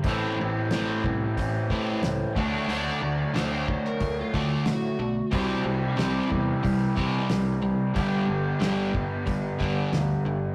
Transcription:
<<
  \new Staff \with { instrumentName = "Electric slide guitar" } { \time 4/4 \key g \major \tempo 4 = 91 r1 | d''4 c''16 c''8 bes'8 f'8. fis'4~ | fis'4 r2. | r1 | }
  \new Staff \with { instrumentName = "Overdriven electric guitar" } { \time 4/4 \key g \major <a, e c' e' a'>2.~ <a, e c' e' a'>8 <d fis a d' fis'>8~ | <d fis a d' fis'>2.~ <d fis a d' fis'>8 r8 | <c e g e' g'>1 | <g, d g b d' g'>1 | }
  \new Staff \with { instrumentName = "Overdriven electric guitar" } { \clef bass \time 4/4 \key g \major <a, e a>8 <a, e>8 <a, e a>8 <a, e>8 <a, e>8 <a, e a>8 <a, e>8 <d a d'>8 | <d a d'>8 <d a>8 <d a d'>8 <d a>8 <d a>8 <d a d'>8 <d a>8 <d a>8 | <c g c'>8 <c g>8 <c g c'>8 <c g>8 <c g>8 <c g c'>8 <c g>8 <c g>8 | <g, d g>8 <g, d>8 <g, d g>8 <g, d>8 <g, d>8 <g, d g>8 <g, d>8 <g, d>8 | }
  \new Staff \with { instrumentName = "Fingered electric bass" } { \clef bass \time 4/4 \key g \major a,,8 a,,8 a,,8 c,8 a,,8 a,8 cis,8 d,8 | d,8 d,8 d,4 d,8 d,8 a,8 b,,8 | c,8 c,8 c,8 e,8 c,8 c8 c,4 | g,,8 g,,8 g,,4 g,,8 g,,8 d,8 g,,8 | }
  \new DrumStaff \with { instrumentName = "Drums" } \drummode { \time 4/4 <hho bd>4 <hho sn>8 bd8 <hho bd>8 bd8 <hho sn>8 bd8 | hho4 <hho sn>8 bd16 sn16 <hho bd>8 bd8 <hho sn>4 | <hho bd>4 <hho sn>8 bd8 <hho bd>8 bd8 <hho sn>4 | <hho bd>4 <hho sn>8 bd8 <hho bd>8 bd8 <hho sn>4 | }
>>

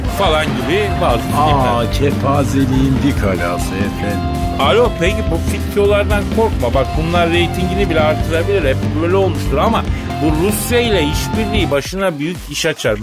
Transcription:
<<
  \new Staff \with { instrumentName = "Lead electric guitar" } { \time 4/4 \key f \lydian \tempo 4 = 143 f''8 g''8~ \tuplet 3/2 { g''8 e''16 f''8.~ } f''8. f''8. d''8~ | d''8 r2. r8 | f''8 g''4 f''4~ f''16 e''8. e''8~ | e''8 r2. r8 |
f''8 g''4 f''4~ f''16 f''8. d''8~ | d''8 r2. r8 | f''8 g''4 f''8 a''4 f''8 g''8 | }
  \new Staff \with { instrumentName = "Lead electric guitar" } { \time 4/4 \key f \lydian c''8 e''8~ \tuplet 3/2 { e''8 c''16 c''8.~ } c''8. d''8. b'8~ | b'8 r2. r8 | c''8 c''4 c''4~ c''16 c''8. c''8~ | c''8 r2. r8 |
c''8 c''4 c''4~ c''16 d''8. b'8~ | b'8 r2. r8 | c''8 c''4 d''8 f''4 c''8 e''8 | }
  \new Staff \with { instrumentName = "Distorted electric guitar" } { \clef bass \time 4/4 \key f \lydian <f, c f>2.~ <f, c f>8 <g, d g>8~ | <g, d g>2.~ <g, d g>8 <f, c f>8~ | <f, c f>2.~ <f, c f>8 r8 | <c g c'>1 |
<f, c f>2.~ <f, c f>8 <g, d g>8~ | <g, d g>2.~ <g, d g>8 <f, c f>8~ | <f, c f>2.~ <f, c f>8 r8 | }
  \new Staff \with { instrumentName = "Picked electric bass" } { \clef bass \time 4/4 \key f \lydian f,,4 f,,8 f,,8 d,8 f,,8 a,,8 g,,8 | g,,8 g,,8 g,,8 g,,8 g,,8 d,8 e,,8 f,,8 | f,,4 f,,8 f,,8 d,8 f,,8 f,,8 f,8 | e,,8 e,,8 e,,8 e,,8 e,,8 b,,8 e,,8 e,,8 |
f,,4 f,,8 f,,8 d,8 f,,8 a,,8 g,,8 | g,,8 g,,8 g,,8 g,,8 g,,8 d,8 e,,8 f,,8 | f,,4 f,,8 f,,8 d,8 f,,8 f,,8 f,,8 | }
  \new DrumStaff \with { instrumentName = "Drums" } \drummode { \time 4/4 <cymc bd>8 <hho bd>8 <hho sn>8 hho8 hho8 <hho bd>8 <hho sn>8 <hho bd>8 | hho8 <hho bd>8 <hho sn>8 hho8 hho8 <hho bd>8 <hho sn>8 <hho bd>8 | cymc8 <hho bd>8 <hho sn>8 hho8 hho8 <hho bd>8 <hho sn>8 <hho bd>8 | <hho bd>8 <hho bd>8 <hho sn>8 hho8 hho8 <hho bd>8 <hho sn>8 <hho bd>8 |
<cymc bd>8 <hho bd>8 <hho sn>8 hho8 hho8 <hho bd>8 <hho sn>8 <hho bd>8 | hho8 <hho bd>8 <hho sn>8 hho8 hho8 <hho bd>8 <hho sn>8 <cymc bd>8 | r8 <hho bd>8 <hho sn>8 hho8 hho8 <hho bd>8 <hho sn>8 <hho bd>8 | }
>>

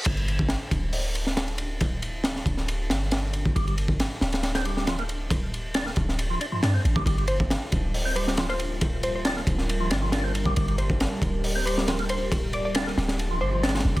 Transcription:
<<
  \new Staff \with { instrumentName = "Synth pluck" } { \time 4/4 \key g \minor \tempo 4 = 137 r1 | r1 | r1 | r1 |
r8 c''8 r4. c''8 r16 c''8 r16 | r8 c''16 c''16 r2. | r8 c''8 r4. c''8 r8 c''8 | r8 d''16 d''16 r4. c''8. r8. | }
  \new Staff \with { instrumentName = "Analog synth pad" } { \time 4/4 \key g \minor << { r1 | r1 | r1 | r1 |
<g bes'>1~ | <g bes'>1~ | <g bes'>1~ | <g bes'>1 | } \\ { r1 | r1 | r1 | r1 |
f'1~ | f'1 | g'1~ | g'1 | } >> }
  \new Staff \with { instrumentName = "Tonewheel organ" } { \clef bass \time 4/4 \key g \minor r1 | r1 | g16 g16 r4. r16 c'16 g8 f16 bes16 r8 | r4 d'16 bes16 r8. f16 d'16 f16 d'16 c'16 r16 g16 |
g16 g16 r4. r16 c'16 g8 f16 bes16 r8 | r4 d'16 bes16 r8. f16 d'16 f16 d'16 c'16 r16 g16 | g16 g16 r4. r16 c'16 g8 f16 bes16 r8 | r4 d'16 bes16 r8. f16 g16 f16 d'16 f16 r16 g16 | }
  \new Staff \with { instrumentName = "808-style bass" } { \clef bass \time 4/4 \key g \minor g,,4~ g,,16 r16 d,,2~ d,,8~ | d,,4. d,,4 g,,4. | g,,4~ g,,16 r16 d,,2~ d,,8~ | d,,4. d,,4 r16 g,16 g,16 r16 a,,16 r16 |
g,,4~ g,,16 r16 d,,2~ d,,8~ | d,,4. d,,4 g,,4. | g,,4~ g,,16 r16 d,,2~ d,,8~ | d,,4. d,,4 g,,4 f,,16 d,,16 | }
  \new DrumStaff \with { instrumentName = "Drums" } \drummode { \time 4/4 <cymc bd cymr>16 cymr16 cymr16 bd16 <cymr sn>8 <bd cymr>8 hho8 cymr16 sn16 <cymr sn>16 cymr16 cymr8 | <bd cymr>8 cymr8 <cymr sn>16 sn16 <bd cymr>16 sn16 cymr8 <cymr sn>8 <cymr sn>8 cymr16 bd16 | <bd cymr>16 cymr16 cymr16 bd16 <cymr sn>8 <cymr sn>16 <cymr sn>16 <cymr sn>16 <cymr sn>16 cymr16 sn16 <cymr sn>16 cymr16 cymr8 | <bd cymr>8 cymr8 <cymr sn>16 sn16 <bd cymr>16 sn16 cymr8 cymr8 <cymr sn>8 cymr16 bd16 |
<bd cymr>16 cymr16 cymr16 bd16 <cymr sn>8 <bd cymr>8 hho8 cymr16 sn16 <cymr sn>16 cymr16 cymr8 | <bd cymr>8 cymr8 <cymr sn>16 sn16 <bd cymr>16 sn16 cymr8 <cymr sn>8 <cymr sn>8 cymr16 bd16 | <bd cymr>16 cymr16 cymr16 bd16 <cymr sn>8 <bd cymr>8 hho8 cymr16 sn16 <cymr sn>16 cymr16 cymr8 | <bd cymr>8 cymr8 <cymr sn>16 sn16 <cymr sn>16 <cymr sn>16 cymr4 <cymr sn>32 <cymr sn>32 <cymr sn>32 <cymr sn>16. <bd cymr>16 | }
>>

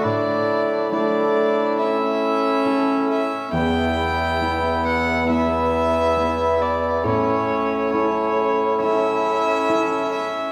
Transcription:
<<
  \new Staff \with { instrumentName = "Violin" } { \time 4/4 \key a \mixolydian \tempo 4 = 68 d''4 d''4 e''4. e''8 | g''4. fis''8 e''4. d''8 | cis''4 cis''4 e''4. e''8 | }
  \new Staff \with { instrumentName = "Cor anglais" } { \time 4/4 \key a \mixolydian e'4 e'4 e'4. r8 | e'2 e'2 | e'4 e'4 e'4. r8 | }
  \new Staff \with { instrumentName = "Harp" } { \time 4/4 \key a \mixolydian <a a'>4 <a e' a'>2 <cis' e' a'>4~ | <cis' e' a'>4 <b e' b'>4 <b e' b'>4 <b e' b'>4~ | <b e' b'>4 <cis' e' a'>4 <cis' e' a'>4 <cis' e' a'>4 | }
  \new Staff \with { instrumentName = "Harp" } { \clef bass \time 4/4 \key a \mixolydian a,2.~ a,8 r8 | e,1 | a,1 | }
  \new Staff \with { instrumentName = "Viola" } { \time 4/4 \key a \mixolydian d'4 d'4 cis'2 | b2 b2 | cis'4 cis'4 cis'2 | }
  \new Staff \with { instrumentName = "Bassoon" } { \clef bass \time 4/4 \key a \mixolydian a,2.~ a,8 r8 | e,1 | a,2.~ a,8 r8 | }
>>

